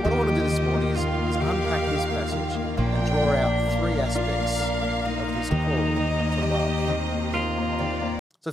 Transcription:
0.00 0.49 A#3 soft
0.00 0.13 D4 medium
0.00 5.48 F4 medium
0.00 0.97 G4 loud
0.00 5.47 A#4 medium
0.05 2.75 D#2 medium
0.05 0.50 D#3 medium
0.05 2.77 F3 medium
0.05 0.95 G4 medium
0.05 2.75 D#5 medium
0.05 0.92 D#5 loud
0.05 2.75 G5 medium
0.28 0.73 A#3 soft
0.50 0.94 D#3 medium
0.50 1.87 A#3 medium
0.74 1.17 A#3 medium
0.96 1.40 D#3 medium
0.96 1.43 F4 medium
0.96 2.31 G4 medium
0.96 2.78 F5 loud
1.18 1.63 A#3 medium
1.41 1.85 D#3 medium
1.41 2.87 D#4 medium
1.41 2.51 G4 loud
1.64 2.08 A#3 medium
1.86 2.31 D#3 soft
1.86 3.22 A#3 medium
2.09 2.53 A#3 medium
2.32 2.76 D#3 soft
2.32 2.77 G4 medium
2.55 2.76 A#3 medium
2.77 5.48 A#1 medium
2.77 5.51 F3 medium
2.77 3.00 A#3 medium
2.77 4.10 D4 loud
2.77 3.67 F4 medium
2.77 5.49 D5 medium
2.77 3.69 G5 loud
2.77 8.19 A#5 medium
3.01 3.21 A#3 soft
3.22 4.59 A#3 medium
3.22 3.43 A#3 medium
3.45 3.67 A#3 medium
3.68 3.90 A#3 medium
3.68 5.04 F4 medium
3.68 5.47 F5 loud
3.91 4.37 A#3 medium
4.15 5.07 D4 medium
4.15 5.48 F4 medium
4.38 4.60 A#3 medium
4.59 5.51 A#3 medium
4.59 4.81 A#3 soft
4.82 5.05 A#3 medium
5.05 5.27 A#3 medium
5.05 6.44 D#4 loud
5.05 5.51 F4 medium
5.28 5.50 A#3 medium
5.51 8.19 D#2 loud
5.51 5.96 D#3 medium
5.51 5.96 A#3 medium
5.51 8.19 D#4 medium
5.51 6.41 G4 medium
5.51 8.19 G4 medium
5.51 8.19 C5 medium
5.51 7.79 D#5 loud
5.74 6.18 A#3 medium
5.96 6.41 D#3 medium
5.96 7.32 A#3 medium
6.20 6.65 A#3 medium
6.42 6.88 D#3 medium
6.42 7.06 G4 loud
6.42 7.77 G4 medium
6.67 7.10 A#3 medium
6.87 7.33 D#3 medium
6.87 8.19 C4 medium
7.12 7.56 A#3 soft
7.33 7.79 D#3 medium
7.33 8.19 A#3 medium
7.33 8.19 F4 loud
7.57 8.00 A#3 medium
7.79 8.19 D#3 medium
7.79 8.19 G4 medium
7.79 8.19 D5 medium
8.02 8.19 A#3 medium

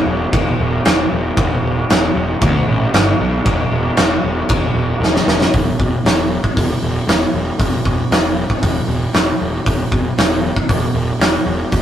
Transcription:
0.06 0.24 E1 medium
0.32 0.51 E1 medium
0.32 kick loud
0.32 crash medium
0.59 0.77 E1 medium
0.85 1.04 E1 medium
0.85 snare loud
0.85 crash medium
1.12 1.30 E1 medium
1.37 1.55 E1 loud
1.37 kick loud
1.37 crash medium
1.63 1.81 E1 medium
1.90 2.08 E1 medium
1.90 snare loud
1.90 crash medium
2.15 2.33 E1 medium
2.41 2.59 D2 medium
2.41 kick loud
2.41 crash medium
2.68 2.86 A1 medium
2.93 3.11 G1 medium
2.93 snare loud
2.93 crash medium
3.20 3.38 B1 medium
3.45 3.63 E1 medium
3.45 kick loud
3.45 crash medium
3.72 3.89 E1 medium
3.97 4.16 E1 medium
3.97 snare loud
3.97 crash medium
4.24 4.41 E1 medium
4.49 4.67 E1 medium
4.49 kick loud
4.49 crash medium
4.75 4.93 E1 medium
5.00 5.18 E1 medium
5.00 snare medium
5.16 snare medium
5.27 5.45 E1 medium
5.27 snare loud
5.41 snare medium
5.54 5.69 E1 loud
5.54 kick loud
5.54 open hi-hat medium
5.79 5.95 E1 medium
5.79 kick medium
6.04 6.36 E1 medium
6.04 snare loud
6.04 open hi-hat medium
6.44 kick medium
6.57 6.72 E1 medium
6.57 kick medium
6.57 open hi-hat medium
6.82 6.98 E1 medium
7.08 7.24 E1 medium
7.08 snare loud
7.08 open hi-hat medium
7.34 7.50 E1 medium
7.59 7.75 E1 medium
7.59 kick loud
7.59 open hi-hat medium
7.85 8.01 E1 medium
7.85 kick medium
8.11 8.43 E1 medium
8.11 snare loud
8.11 open hi-hat medium
8.50 kick medium
8.63 8.79 E1 medium
8.63 kick loud
8.63 open hi-hat medium
8.88 9.04 E1 medium
9.14 9.30 E1 medium
9.14 snare loud
9.14 open hi-hat medium
9.41 9.57 E1 medium
9.66 9.82 E1 medium
9.66 kick loud
9.66 open hi-hat medium
9.92 10.08 E1 medium
9.92 kick medium
10.18 10.49 E1 medium
10.18 snare loud
10.18 open hi-hat medium
10.56 kick medium
10.69 10.85 E1 medium
10.69 kick loud
10.69 open hi-hat medium
10.94 11.10 E1 medium
11.19 11.36 E1 loud
11.19 snare loud
11.19 open hi-hat medium
11.46 11.62 E1 medium
11.72 11.81 E1 medium
11.72 kick loud
11.72 open hi-hat medium

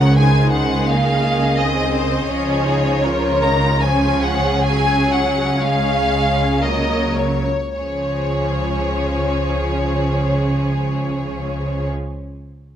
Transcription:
0.00 2.26 C#2 soft
0.00 2.26 C#3 soft
0.00 0.19 F3 soft
0.00 0.17 C#4 soft
0.00 0.15 A#4 soft
0.00 0.19 C#5 soft
0.00 0.19 F#5 medium
0.17 2.26 D#3 soft
0.17 0.89 D#4 soft
0.17 2.29 G#4 soft
0.17 0.87 C5 soft
0.17 0.52 G#5 medium
0.52 0.87 F#5 medium
0.87 1.59 A#3 soft
0.87 3.04 D#5 soft
0.87 1.58 F5 medium
1.58 2.30 C4 soft
1.58 1.94 D#5 medium
1.94 2.29 C5 medium
2.29 7.43 C#2 soft
2.29 7.43 C#3 soft
2.29 3.02 F3 soft
2.29 2.66 C#4 soft
2.29 3.03 G#4 soft
2.29 3.42 C#5 medium
2.67 3.04 D#4 soft
3.03 3.42 F3 soft
3.03 3.83 F4 soft
3.03 3.83 A#4 soft
3.03 3.83 C#5 soft
3.42 3.83 D#3 soft
3.42 3.83 A#5 medium
3.82 4.68 F3 soft
3.82 4.66 C#4 soft
3.82 5.60 G#4 soft
3.82 4.66 C#5 soft
3.82 4.24 G#5 medium
4.24 4.67 F#5 medium
4.66 5.60 F#3 soft
4.66 6.59 C#4 soft
4.66 5.58 C#5 soft
4.66 5.11 G#5 medium
5.13 5.60 F#5 medium
5.61 6.09 G#3 soft
5.61 6.61 G#4 soft
5.61 6.61 C#5 soft
5.61 6.63 F5 medium
6.10 6.62 G#3 soft
6.63 7.48 F#3 soft
6.63 7.47 A#3 soft
6.63 7.47 A#4 soft
6.63 7.45 C#5 soft
6.63 7.21 D#5 soft
7.20 7.75 C#5 soft
7.77 11.89 C#2 soft
7.77 11.90 C#3 soft
7.77 11.90 F3 soft
7.77 11.90 C#4 soft
7.77 11.90 G#4 soft
7.77 11.89 C#5 soft

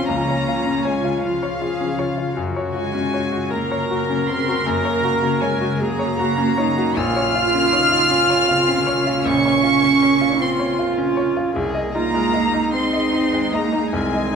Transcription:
0.00 2.34 C#3 medium
0.00 0.12 C#4 soft
0.00 1.26 C#4 medium
0.00 0.21 F4 soft
0.00 2.34 F4 medium
0.00 0.12 C#5 soft
0.00 0.11 F5 soft
0.00 2.33 F5 medium
0.08 2.33 C#2 soft
0.08 0.86 A#3 medium
0.08 0.84 A#5 medium
0.28 0.59 C#5 soft
0.48 0.78 F4 soft
0.66 0.97 C#4 soft
0.85 1.25 G#3 medium
0.85 1.16 C#5 soft
0.85 1.24 G#5 medium
1.04 1.60 F4 soft
1.23 2.37 F3 medium
1.23 1.61 F4 medium
1.23 2.36 F5 medium
1.43 1.73 C#5 soft
1.62 1.92 F4 soft
1.62 2.01 G#4 soft
1.81 2.11 C#4 soft
1.99 2.37 F4 medium
1.99 2.30 C#5 soft
2.17 2.37 F4 soft
2.37 4.62 F#2 soft
2.37 6.93 C#3 medium
2.37 6.97 F#4 medium
2.37 3.53 F#4 medium
2.37 6.93 A#4 medium
2.56 2.87 C#5 soft
2.74 3.54 G#3 medium
2.74 3.06 F#4 soft
2.74 3.48 G#5 medium
2.94 3.25 C#4 soft
3.14 3.44 C#5 soft
3.32 3.89 F#4 soft
3.50 4.30 A#3 medium
3.50 5.81 A#4 medium
3.50 4.27 A#5 medium
3.71 4.02 C#5 soft
3.90 4.21 F#4 soft
4.10 4.40 C#4 soft
4.27 4.65 C4 medium
4.27 4.59 A#4 soft
4.27 4.66 C6 medium
4.48 4.78 F#4 soft
4.65 6.93 F#2 medium
4.65 5.43 A#3 medium
4.65 5.41 A#5 medium
4.85 5.15 C#5 soft
5.04 5.34 F#4 soft
5.23 5.53 C#4 soft
5.42 5.82 G#3 medium
5.42 5.72 C#5 soft
5.42 5.80 G#5 medium
5.61 6.18 F#4 soft
5.80 6.98 A#3 medium
5.80 6.19 G#4 medium
5.80 6.97 A#5 medium
5.99 6.30 C#5 soft
6.19 6.60 F#4 medium
6.19 6.50 F#4 soft
6.38 6.69 C#4 soft
6.58 6.99 D#4 medium
6.58 6.89 C#5 soft
6.78 6.97 F#4 soft
6.96 9.22 A#1 medium
6.96 11.52 C#3 medium
6.96 7.36 C#4 medium
6.96 9.25 F4 loud
6.96 11.56 A#4 medium
6.96 9.26 F6 medium
7.16 7.47 C#5 soft
7.34 7.75 F4 medium
7.34 7.66 F4 medium
7.54 7.85 C#4 soft
7.73 8.12 D#4 medium
7.73 8.04 C#5 soft
7.91 8.47 F4 soft
8.11 8.50 C#4 medium
8.30 8.61 C#5 medium
8.48 8.87 C4 medium
8.48 8.79 F4 medium
8.68 8.99 C#4 soft
8.87 10.41 C#4 medium
8.87 9.18 C#5 medium
9.07 9.37 F4 medium
9.26 11.52 A#1 medium
9.26 10.41 C#4 loud
9.26 10.40 C#6 medium
9.45 9.76 C#5 medium
9.63 9.94 F4 medium
9.83 10.14 C#4 medium
10.02 10.33 C#5 soft
10.21 10.77 F4 soft
10.40 10.79 C4 medium
10.40 11.55 F4 medium
10.40 10.79 C6 medium
10.59 10.90 C#5 medium
10.79 11.10 F4 medium
10.98 11.29 C#4 soft
11.17 11.48 C#5 medium
11.36 11.56 F4 medium
11.56 13.89 C2 medium
11.56 14.35 D#4 medium
11.56 11.96 G#4 medium
11.56 14.35 G#4 medium
11.56 14.35 D#5 medium
11.75 12.06 D#5 medium
11.94 12.74 A#3 medium
11.94 12.26 D#4 soft
11.94 12.36 F4 medium
11.94 12.69 A#5 medium
12.14 12.46 G#3 medium
12.33 13.96 D#4 medium
12.33 12.65 D#5 soft
12.54 13.11 D#4 soft
12.72 13.54 C4 medium
12.72 13.53 C6 medium
12.93 13.25 D#5 soft
13.13 13.45 D#4 soft
13.33 13.65 G#3 soft
13.52 13.92 A#3 medium
13.52 13.85 D#5 soft
13.52 13.93 A#5 medium
13.72 14.05 D#4 soft
13.92 14.35 C2 medium
13.92 14.35 G#3 medium
13.92 14.35 C4 medium
13.92 14.35 G#5 medium
14.14 14.35 D#5 soft

